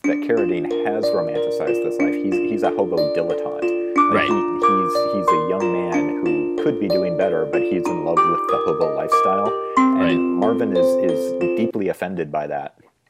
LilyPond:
\new Staff \with { instrumentName = "Music box" } { \time 3/4 \key bes \major \tempo 4 = 92 << { r2. | r2. | d'''8 bes''8 d'''4 c'''8 bes''8 | a''2 r4 |
bes''8 d'''8 ees'''4 d'''4 | c'''2 r4 | } \\ { d'8 f'8 bes'8 d''8 bes'8 f'8 | d'8 f'8 a'8 d''8 a'8 f'8 | d'8 f'8 bes'8 d''8 bes'8 f'8 | d'8 f'8 a'8 d''8 a'8 f'8 |
ees'8 g'8 bes'8 ees''8 bes'8 g'8 | c'8 f'8 a'8 c''8 a'8 f'8 | } >> }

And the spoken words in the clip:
that Carradine has romanticized this life. He's he's a hobo dilettante. Like right. he he's he's a young man who could be doing better, but he's in love with the hobo lifestyle. And right. Marvin is is deeply offended by that.